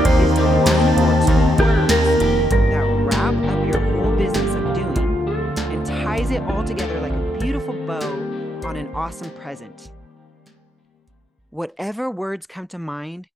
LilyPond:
<<
  \new Staff \with { instrumentName = "Electric slide guitar" } { \time 4/4 \key c \dorian \tempo 4 = 98 c''2~ c''8 g'8 bes'4 | bes'2 a'4 g'4 | f'8 a'4 r4 f'8 a'4 | a'4 g'4 c''2~ |
c''2. r4 | }
  \new Staff \with { instrumentName = "Clean electric guitar" } { \time 4/4 \key c \dorian <ees bes g' bes'>8 bes'8 g'8 bes8 bes'8 g'8 bes'8 g'8 | g,8 d'8 bes8 g'8 f8 d'8 g'8 bes8 | d8 a'8 f'8 d''8 c'8 a'8 d''8 f'8 | ees8 bes'8 bes8 g'8 c'8 bes'8 g'8 bes8 |
ees8 bes'8 bes8 g'8 c'8 bes'8 g'8 bes8 | }
  \new Staff \with { instrumentName = "Analog synth pad" } { \time 4/4 \key c \dorian << { <bes c' ees' a''>1 | <d g bes g'>1 | <d f a>1 | <ees g bes g'>1~ |
<ees g bes g'>1 | } \\ { g'1 | f'1 | c'1~ | c'1~ |
c'1 | } >> }
  \new Staff \with { instrumentName = "Analog synth bass" } { \clef bass \time 4/4 \key c \dorian ees,4 ees,8 ees,8 ees,8 ees,8 ees,8 f,,8 | g,,4 g,,8 g,,8 g,,8 g,,8 g,,8 c,8 | d,4 d,8 d,8 d,8 d,8 d,8 d,8 | r1 |
r1 | }
  \new DrumStaff \with { instrumentName = "Drums" } \drummode { \time 4/4 <bd cymr>8 cymr8 <cymr sn tamb>8 cymr8 <bd cymr>8 <bd cymr>8 <cymr sn tamb>8 cymr8 | <hh bd>4 <hh sn>4 <hh bd>8 bd8 <hh sn>4 | <hh bd>4 <hh sn>4 <hh bd>8 bd8 <hh sn>8 bd8 | <hh bd>4 <hh sn>4 <hh bd>8 bd8 <hh sn>4 |
<hh bd>4 <hh sn>4 <hh bd>8 bd8 <hh sn>4 | }
>>